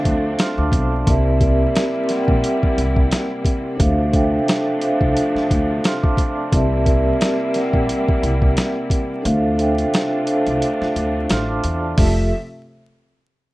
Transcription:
Already playing: string section F3 A3 C4 D4, vibraphone D4 A4 C5 E5 F5 G5
0.05 upright bass D2, kick, closed hi-hat
0.39 vibraphone C6 F6, snare, closed hi-hat
0.57 upright bass D2, vibraphone A5 D6
0.72 upright bass B1, kick, closed hi-hat
0.89 vibraphone D5 A5
1.05 upright bass C2, string section C3 G3 A#3 E4, vibraphone C4 G4 A#4 D5, kick, closed hi-hat
1.10 vibraphone E5
1.39 vibraphone C4 G4 A#4 D5, kick, closed hi-hat
1.43 vibraphone E5
1.75 snare, closed hi-hat
2.06 vibraphone C4 G4 A#4 D5, closed hi-hat
2.10 vibraphone F#5, snare
2.17 vibraphone G5
2.28 upright bass A#1, kick
2.44 closed hi-hat
2.63 muted upright bass stroke, kick
2.78 upright bass C2, closed hi-hat
2.96 kick
3.11 snare, closed hi-hat
3.45 kick, closed hi-hat
3.75 vibraphone D4 A4 C5 E5
3.80 upright bass D2, string section F3 A3 D4, vibraphone F5, kick, closed hi-hat
4.11 vibraphone D4 A4 C5 E5, kick, closed hi-hat
4.16 vibraphone G5
4.48 snare, closed hi-hat
4.79 vibraphone D4 A4 C5 E5, closed hi-hat
4.84 vibraphone F5
5.01 upright bass C2, kick
5.17 closed hi-hat
5.35 muted upright bass stroke, snare
5.51 upright bass D2, kick, closed hi-hat
5.84 vibraphone C6 F6, snare, closed hi-hat
6.03 vibraphone A5 D6, kick
6.17 kick, closed hi-hat
6.35 vibraphone D5 A5
6.51 upright bass C2, string section G3 A#3 E4, vibraphone C4 G4 A#4 D5, kick, closed hi-hat
6.55 vibraphone E5
6.84 vibraphone C4 G4 A#4 D5, kick, closed hi-hat
6.88 vibraphone E5
7.21 snare, closed hi-hat
7.51 vibraphone C4 G4 A#4 D5, closed hi-hat
7.56 vibraphone F#5, snare
7.62 vibraphone G5
7.73 upright bass A#1, kick
7.89 closed hi-hat
8.09 muted upright bass stroke, kick
8.23 upright bass C2, closed hi-hat
8.42 kick
8.57 snare, closed hi-hat
8.90 kick, closed hi-hat
9.21 vibraphone D4 A4 C5 E5
9.25 upright bass D2, string section C3 A3 D4 F4, vibraphone F5, closed hi-hat
9.57 vibraphone D4 A4 C5 E5, closed hi-hat
9.61 vibraphone G5
9.78 closed hi-hat
9.94 snare, closed hi-hat
10.24 vibraphone D4 A4 C5 E5, closed hi-hat
10.29 vibraphone F5
10.46 upright bass C2, closed hi-hat
10.62 closed hi-hat
10.80 muted upright bass stroke, snare
10.96 upright bass D2, closed hi-hat
11.30 upright bass A1, vibraphone C6 F6, snare, closed hi-hat
11.48 vibraphone A5 D6
11.64 upright bass E2, closed hi-hat
11.80 vibraphone D5 A5
11.98 upright bass F1, string section C3 F3 A3 E5, vibraphone F3 F4 G4 A4 E5, kick, floor tom, open hi-hat

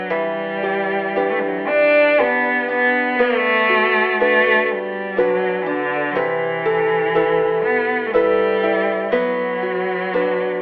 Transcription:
Already playing: cello F#3, nylon-string guitar B3 D4 F#4 B4
0.10 nylon-string guitar E3 B4, cello G3
0.63 nylon-string guitar G4
1.16 nylon-string guitar D4 G4 B4
1.30 cello A3
1.39 cello G3
1.48 cello F#3
1.58 cello G3
1.68 cello D4
2.18 cello B3, nylon-string guitar D4 G4 B4
2.69 cello B3, nylon-string guitar D4
3.19 cello A3, nylon-string guitar B3 B4
3.69 nylon-string guitar F#4
4.20 cello A3, nylon-string guitar D4 F#4 B4
4.66 cello A3
4.71 cello G3
5.17 cello F#3, nylon-string guitar D4 F#4 B4
5.62 cello E3
5.66 cello D3, nylon-string guitar D4
6.11 cello F#3
6.15 nylon-string guitar C3 B4, cello E3
6.66 nylon-string guitar A4
7.15 nylon-string guitar E4 A4 B4
7.63 cello B3
8.06 cello A3
8.12 cello G3, nylon-string guitar E4 A4 B4
8.63 nylon-string guitar E4
9.11 cello F#3, nylon-string guitar B3 B4
9.63 nylon-string guitar F#4
10.14 nylon-string guitar D4 F#4 B4

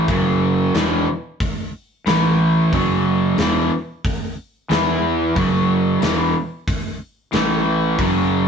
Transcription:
0.08 fingered electric bass F#1, overdriven electric guitar F#2 C#3 F#3, kick, open hi-hat
0.75 fingered electric bass E1, overdriven electric guitar E2 B2 E3, snare, open hi-hat
1.40 kick, open hi-hat
2.06 fingered electric bass A1, overdriven electric guitar A2 E3 A3, snare, open hi-hat
2.73 fingered electric bass F#1, overdriven electric guitar F#2 C#3 F#3, kick, open hi-hat
3.38 fingered electric bass E1, overdriven electric guitar E2 B2 E3, snare, open hi-hat
4.05 kick, open hi-hat
4.70 fingered electric bass E2, overdriven electric guitar E3 B3 E4, snare, open hi-hat
5.35 fingered electric bass F#1, overdriven electric guitar F#2 C#3 F#3, kick, open hi-hat
6.01 fingered electric bass E1, overdriven electric guitar E2 B2 E3, snare, open hi-hat
6.68 kick, open hi-hat
7.32 fingered electric bass A1, overdriven electric guitar A2 E3 A3, snare, open hi-hat
7.98 fingered electric bass F#1, overdriven electric guitar F#2 C#3 F#3, kick, open hi-hat

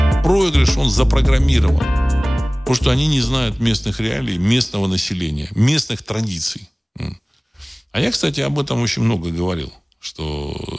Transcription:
Already playing: clean electric guitar A3 D4
0.00 clean electric guitar F4 D5
0.12 kick, cabasa
0.26 high bongo, cabasa
0.40 cabasa
0.54 analog synth bass D2, cabasa
0.68 kick, high bongo, cabasa
0.83 cabasa
0.96 analog synth bass A1, cabasa
1.12 cabasa
1.25 kick, high bongo, cabasa
1.39 analog synth bass D2, cabasa
1.54 cabasa
1.68 high bongo, cabasa
1.80 analog synth bass C2, clean electric guitar A#3 D4 F4 C5, kick, cabasa
1.96 cabasa
2.10 cabasa
2.23 analog synth bass C2, clean electric guitar A#3 D4 F4 D5, high bongo, cabasa
2.38 kick, cabasa
2.53 cabasa
2.66 high bongo, cabasa
2.81 analog synth bass C2, cabasa
2.95 kick, cabasa
3.09 cabasa
3.23 analog synth bass G1, high bongo, cabasa
3.38 cabasa
3.51 kick, cabasa
3.66 analog synth bass G#1, high bongo, cabasa
3.80 cabasa
3.95 cabasa
4.06 analog synth bass G#1, clean electric guitar G#3 D#4 G4 C5, kick, cabasa
4.22 high bongo, cabasa
4.37 cabasa
4.49 analog synth bass G#1, clean electric guitar G#3 D#4 G4 D#5, cabasa
4.64 kick, high bongo, cabasa
4.79 cabasa
4.93 cabasa
5.07 analog synth bass G#1, cabasa
5.21 kick, high bongo, cabasa
5.36 cabasa
5.49 analog synth bass D#2, cabasa
5.64 high bongo, cabasa
5.78 kick, cabasa
5.92 analog synth bass G#1, cabasa
6.06 cabasa
6.20 high bongo, cabasa

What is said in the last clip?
проигрыш, он запрограммирован. Потому что они не знают местных реалий, местного населения, местных традиций. А я, кстати, об этом очень много говорил, что,